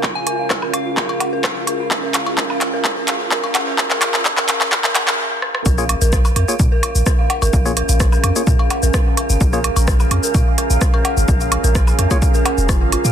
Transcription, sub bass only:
X:1
M:4/4
L:1/16
Q:1/4=128
K:Bbm
V:1 name="Sub bass" clef=bass
B,,,2 z B,,,2 z F,, z B,, z2 B,,, z B,, z2 | B,,,2 z B,,,2 z F,, z B,, z2 B,,, z B,, z2 | B,,,2 z B,,,2 z F,, z B,, z2 B,,, z4 | B,,,2 z B,,,2 z F,, z B,, z2 B,,, z3 A,,, |
B,,,2 z B,,,2 z F,, z B,, z2 B,,, z3 A,,, | B,,,2 z B,,,2 z F,, z B,, z2 B,,, z3 A,,, | B,,,2 z B,,,2 z F,, z4 F,,,2 A,,, z B,, |]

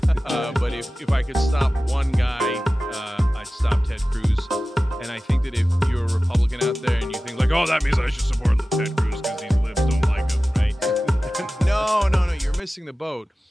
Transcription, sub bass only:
X:1
M:4/4
L:1/16
Q:"Swing 16ths" 1/4=114
K:Fdor
V:1 name="Sub bass" clef=bass
C,, z8 z C,,4- C,, z | F,, z8 z2 C,,2 z F,,, z | F,, z8 z F,,4- F,, z | C,, z8 z2 G,,,2 z G,,, z |
C,, z8 z C,,4- C,, z | F,, z8 z2 C,,2 z F,,, z |]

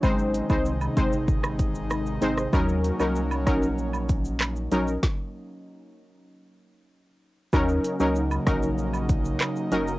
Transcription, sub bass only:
X:1
M:4/4
L:1/16
Q:1/4=96
K:Ebdor
V:1 name="Sub bass" clef=bass
A,,,3 C,,3 A,,,8 A,,,2 | E,,3 C,,3 B,,,8 B,,,2 | z16 | E,,2 z D,,3 B,,,6 z2 G,,,2 |]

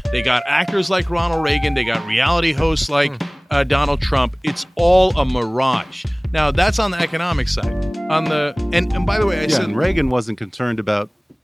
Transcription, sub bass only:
X:1
M:4/4
L:1/8
Q:"Swing 16ths" 1/4=95
K:Gm
V:1 name="Sub bass" clef=bass
z8 | E,,, z3 E,,, z2 =E,,, | F,,, z3 E,,, z2 _G,,, | G,,, z3 G,,, z2 D,,, |]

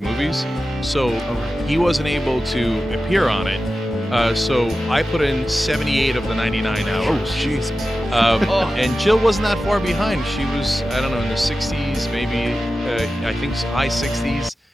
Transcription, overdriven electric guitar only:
X:1
M:4/4
L:1/8
Q:1/4=116
K:Am
V:1 name="Overdriven electric guitar"
[C,G,CDG]4 [G,,D,G,B,DG]4 | [F,A,DA]4 [A,,E,A,^CA]4 | [K:Aphr] [A,,E,CEA]2 [E,CEA] [CEA] [A,,E,CEA]2 [E,CEA] [CEA] | [A,,E,CEA]2 [E,CEA] [CEA] [A,,E,CEA]2 [E,CEA] [G,,D,G,B,DG] |
[G,,D,G,B,DG]2 [G,B,DG] [G,B,DG] [G,,D,G,B,DG]2 [G,B,DG] [G,B,DG] | [G,,D,G,B,DG]2 [G,B,DG] [G,B,DG] [G,,D,G,B,DG]2 [G,B,DG] [G,B,DG] | [B,,D,B,DF]2 [D,B,DF] [B,DF] [B,,D,B,DF]2 [D,B,DF] [B,DF] |]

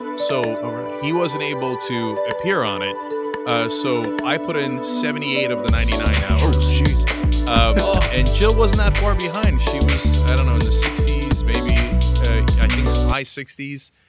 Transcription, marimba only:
X:1
M:4/4
L:1/16
Q:"Swing 16ths" 1/4=128
K:D
V:1 name="Marimba"
z d e d6 z6 z | z2 d B2 z B B z2 A A z A2 z | z2 B e2 z8 d d B | z2 d B2 z B B z8 |
z d e d6 z6 z | z2 d B2 z B B z2 A A z A2 z | z2 B e2 z8 d d B |]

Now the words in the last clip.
so Oh, right. he wasn't able to appear on it. Uh, so I put in 78 of the 99 hours. Jesus. Um, Oh. And Jill wasn't that far behind. She was, I don't know, in the 60s, maybe, uh, I think high 60s